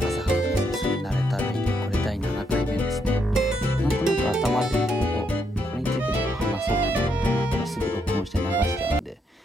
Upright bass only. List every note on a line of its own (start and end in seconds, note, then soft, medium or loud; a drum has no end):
0.00 0.25 D2 medium
0.26 0.53 F2 medium
0.54 0.69 G2 medium
0.69 muted upright bass stroke soft
0.82 1.09 D3 medium
1.10 1.37 C3 medium
1.38 1.65 A2 medium
1.66 1.93 G2 medium
1.94 2.20 E2 medium
2.21 2.36 B1 medium
2.37 muted upright bass stroke soft
2.50 2.76 A1 medium
2.77 3.04 E1 medium
3.05 3.32 G#1 medium
3.33 3.60 A1 medium
3.61 3.88 C2 medium
3.89 4.16 D2 medium
4.17 4.44 E2 medium
4.44 4.72 B2 medium
4.72 4.99 A2 medium
5.00 5.28 E2 medium
5.28 5.55 G#2 medium
5.56 5.83 E2 medium
5.84 6.10 C2 medium
6.11 6.39 B1 medium
6.40 6.54 A1 medium
6.55 muted upright bass stroke soft
6.67 6.94 G1 medium
6.95 7.23 F1 medium
7.23 7.50 C2 medium
7.52 7.79 E2 loud
7.79 8.06 F2 medium
8.07 8.21 G2 medium
8.23 muted upright bass stroke soft
8.34 8.61 F2 medium
8.62 8.77 E2 medium
8.78 muted upright bass stroke soft
8.90 8.99 D2 medium